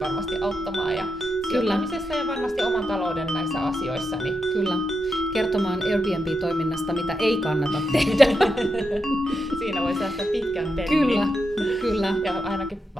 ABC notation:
X:1
M:11/8
L:1/8
Q:1/4=130
K:C#m
V:1 name="Vibraphone"
E F E F E F E D E E G | F D E D C E D F F D F | E F E F E F E D E D F | D C C E F G C D E C E |
G F E C C G F E F E E |]